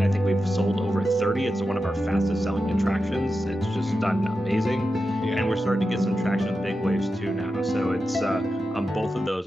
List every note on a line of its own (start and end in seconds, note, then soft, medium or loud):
0.00 1.75 G2 medium
0.11 1.03 B3 medium
0.25 0.57 G3 medium
0.43 1.34 F#3 medium
0.58 0.88 G3 medium
0.73 1.65 A3 medium
0.89 1.50 G3 medium
1.05 1.29 B4 medium
1.18 1.65 B3 medium
1.35 1.80 G4 medium
1.51 1.81 G3 medium
1.66 1.81 B3 medium
1.82 3.59 E2 medium
1.97 2.87 D4 medium
2.11 2.39 G3 medium
2.26 3.17 F#3 medium
2.40 2.70 G3 medium
2.56 3.47 A3 medium
2.71 3.28 G3 medium
2.86 3.10 D5 medium
3.01 3.45 D4 medium
3.14 3.60 G4 medium
3.29 3.60 G3 medium
3.46 3.61 D4 medium
3.61 5.35 A2 medium
3.76 4.05 C4 medium
3.92 4.22 A3 medium
4.06 4.79 G3 medium
4.23 4.50 A3 medium
4.35 5.24 B3 medium
4.51 5.07 A3 medium
4.65 4.89 C5 medium
4.79 5.20 C4 medium
4.95 5.39 A4 medium
5.08 5.38 A3 medium
5.22 5.38 C4 medium
5.37 7.09 B2 medium
5.50 6.39 D4 medium
5.65 5.94 G3 medium
5.80 6.69 F#3 medium
5.95 6.23 G3 medium
6.11 6.99 A3 medium
6.24 6.82 G3 medium
6.40 6.64 D5 medium
6.55 6.98 D4 medium
6.70 7.14 G4 medium
6.84 7.13 G3 medium
6.99 7.14 D4 medium
7.12 8.83 A2 medium
7.26 8.14 E4 medium
7.40 7.67 C4 medium
7.54 8.44 B3 medium
7.68 7.99 C4 medium
7.85 8.73 D4 soft
8.00 8.58 C4 medium
8.15 8.30 E5 medium
8.31 8.74 E4 medium
8.44 8.88 C5 medium
8.59 8.88 C4 medium
8.75 8.89 E4 medium
8.88 9.28 D3 medium
9.03 9.28 F#4 medium
9.16 9.28 C4 medium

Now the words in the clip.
I think we've sold over 30. It's one of our fastest selling attractions. It's just Mhm. done amazing yeah. and we're starting to get some traction with big waves too now. So it's uh, on both of those.